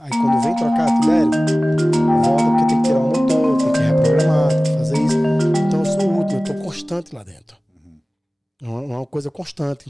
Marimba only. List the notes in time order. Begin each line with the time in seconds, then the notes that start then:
0.12 A#3
0.27 G5
0.42 F5
0.57 A#3
0.72 G5
0.87 A#3
1.02 D#4
1.32 D#3
1.47 G4
1.63 D#3
1.78 F4
1.93 A#3
2.08 G5
2.23 F5
2.38 A#3
2.53 G5
2.69 A#3
2.84 C5
3.14 C4
3.29 D#5
3.44 C4
3.59 D5
3.74 D#3
3.89 C5
4.04 A#4
4.19 D#3
4.34 C5
4.49 D#3
4.94 A#3
5.09 G4
5.24 D#3
5.39 F4
5.54 G3
5.84 D5
5.99 G3
6.15 D#5
6.30 G3
6.45 G4
6.75 D4
6.90 A#4
7.04 G3
7.19 G#4